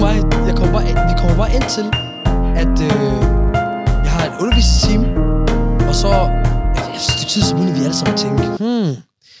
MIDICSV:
0, 0, Header, 1, 4, 480
1, 0, Start_track
1, 0, Tempo, 645161
1, 1675, Time_signature, 4, 2, 24, 8
1, 6375, End_track
2, 0, Start_track
2, 0, Title_t, "Upright piano"
2, 0, Program_c, 0, 0
2, 0, Control_c, 0, 64, 127
2, 0, Note_on_c, 0, 41, 86
2, 0, Note_on_c, 0, 51, 82
2, 233, Note_on_c, 0, 58, 87
2, 477, Note_on_c, 0, 65, 83
2, 716, Note_on_c, 0, 77, 92
2, 1434, Note_on_c, 0, 101, 102
2, 1669, Note_off_c, 0, 41, 0
2, 1674, Note_off_c, 0, 58, 0
2, 1675, Note_off_c, 0, 101, 0
2, 1676, Note_off_c, 0, 65, 0
2, 1676, Note_off_c, 0, 77, 0
2, 1677, Note_off_c, 0, 51, 0
2, 1681, Note_on_c, 0, 41, 93
2, 1686, Control_c, 0, 64, 0
2, 1792, Control_c, 0, 64, 127
2, 1916, Note_on_c, 0, 48, 80
2, 2161, Note_on_c, 0, 56, 91
2, 2396, Note_on_c, 0, 65, 83
2, 2634, Note_on_c, 0, 77, 97
2, 3360, Note_on_c, 0, 101, 97
2, 3579, Note_off_c, 0, 41, 0
2, 3590, Note_on_c, 0, 41, 87
2, 3595, Note_off_c, 0, 77, 0
2, 3596, Note_off_c, 0, 48, 0
2, 3596, Note_off_c, 0, 65, 0
2, 3598, Note_off_c, 0, 101, 0
2, 3599, Note_off_c, 0, 56, 0
2, 3607, Control_c, 0, 64, 0
2, 3713, Control_c, 0, 64, 127
2, 3839, Note_on_c, 0, 51, 85
2, 4071, Note_on_c, 0, 58, 87
2, 4315, Note_on_c, 0, 65, 86
2, 4551, Note_on_c, 0, 77, 94
2, 5274, Note_on_c, 0, 101, 101
2, 5508, Note_off_c, 0, 41, 0
2, 5513, Note_off_c, 0, 58, 0
2, 5514, Note_off_c, 0, 77, 0
2, 5515, Note_off_c, 0, 65, 0
2, 5515, Note_off_c, 0, 101, 0
2, 5517, Note_off_c, 0, 51, 0
2, 5519, Note_on_c, 0, 41, 92
2, 5527, Control_c, 0, 64, 0
2, 5633, Control_c, 0, 64, 127
2, 5754, Note_on_c, 0, 48, 78
2, 6001, Note_on_c, 0, 56, 92
2, 6235, Note_on_c, 0, 65, 87
2, 6375, Note_off_c, 0, 41, 0
2, 6375, Note_off_c, 0, 48, 0
2, 6375, Note_off_c, 0, 56, 0
2, 6375, Note_off_c, 0, 65, 0
2, 6375, End_track
3, 0, Start_track
3, 0, Title_t, "Sub bass"
3, 0, Program_c, 1, 38
3, 0, Note_on_c, 1, 27, 103
3, 1065, Note_off_c, 1, 27, 0
3, 1095, Note_on_c, 1, 29, 92
3, 1178, Note_off_c, 1, 29, 0
3, 1677, Note_on_c, 1, 29, 116
3, 2069, Note_off_c, 1, 29, 0
3, 2295, Note_on_c, 1, 32, 50
3, 2335, Note_off_c, 1, 32, 0
3, 2393, Note_on_c, 1, 32, 97
3, 2590, Note_off_c, 1, 32, 0
3, 2877, Note_on_c, 1, 29, 89
3, 3072, Note_off_c, 1, 29, 0
3, 3356, Note_on_c, 1, 34, 94
3, 3552, Note_off_c, 1, 34, 0
3, 3596, Note_on_c, 1, 27, 110
3, 3792, Note_off_c, 1, 27, 0
3, 3836, Note_on_c, 1, 27, 102
3, 4905, Note_off_c, 1, 27, 0
3, 4934, Note_on_c, 1, 29, 88
3, 5017, Note_off_c, 1, 29, 0
3, 6375, End_track
4, 0, Start_track
4, 0, Title_t, "Cajon"
4, 234, Note_on_c, 9, 38, 115
4, 309, Note_off_c, 9, 38, 0
4, 473, Note_on_c, 9, 36, 95
4, 547, Note_off_c, 9, 36, 0
4, 715, Note_on_c, 9, 36, 83
4, 719, Note_on_c, 9, 38, 53
4, 790, Note_off_c, 9, 36, 0
4, 794, Note_off_c, 9, 38, 0
4, 957, Note_on_c, 9, 36, 109
4, 1031, Note_off_c, 9, 36, 0
4, 1199, Note_on_c, 9, 38, 124
4, 1274, Note_off_c, 9, 38, 0
4, 1432, Note_on_c, 9, 36, 95
4, 1506, Note_off_c, 9, 36, 0
4, 1676, Note_on_c, 9, 36, 103
4, 1751, Note_off_c, 9, 36, 0
4, 1918, Note_on_c, 9, 38, 30
4, 1992, Note_off_c, 9, 38, 0
4, 2154, Note_on_c, 9, 38, 116
4, 2228, Note_off_c, 9, 38, 0
4, 2392, Note_on_c, 9, 36, 98
4, 2467, Note_off_c, 9, 36, 0
4, 2635, Note_on_c, 9, 36, 84
4, 2639, Note_on_c, 9, 38, 54
4, 2709, Note_off_c, 9, 36, 0
4, 2713, Note_off_c, 9, 38, 0
4, 2876, Note_on_c, 9, 36, 108
4, 2950, Note_off_c, 9, 36, 0
4, 3119, Note_on_c, 9, 38, 120
4, 3193, Note_off_c, 9, 38, 0
4, 3355, Note_on_c, 9, 38, 31
4, 3429, Note_off_c, 9, 38, 0
4, 3595, Note_on_c, 9, 36, 106
4, 3670, Note_off_c, 9, 36, 0
4, 3836, Note_on_c, 9, 38, 31
4, 3911, Note_off_c, 9, 38, 0
4, 4073, Note_on_c, 9, 38, 119
4, 4147, Note_off_c, 9, 38, 0
4, 4312, Note_on_c, 9, 36, 98
4, 4386, Note_off_c, 9, 36, 0
4, 4554, Note_on_c, 9, 36, 88
4, 4559, Note_on_c, 9, 38, 52
4, 4629, Note_off_c, 9, 36, 0
4, 4633, Note_off_c, 9, 38, 0
4, 4796, Note_on_c, 9, 36, 111
4, 4870, Note_off_c, 9, 36, 0
4, 5039, Note_on_c, 9, 38, 123
4, 5113, Note_off_c, 9, 38, 0
4, 5271, Note_on_c, 9, 36, 103
4, 5345, Note_off_c, 9, 36, 0
4, 5515, Note_on_c, 9, 36, 104
4, 5590, Note_off_c, 9, 36, 0
4, 5758, Note_on_c, 9, 38, 30
4, 5832, Note_off_c, 9, 38, 0
4, 5994, Note_on_c, 9, 38, 123
4, 6068, Note_off_c, 9, 38, 0
4, 6232, Note_on_c, 9, 36, 97
4, 6307, Note_off_c, 9, 36, 0
4, 6375, End_track
0, 0, End_of_file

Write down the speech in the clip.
mig. Jeg kommer bare, vi kommer bare ind til, at øh, vi har et undervisningsteam, og så efter et stykke tid, så begyndte vi alle sammen at tænke, hmm,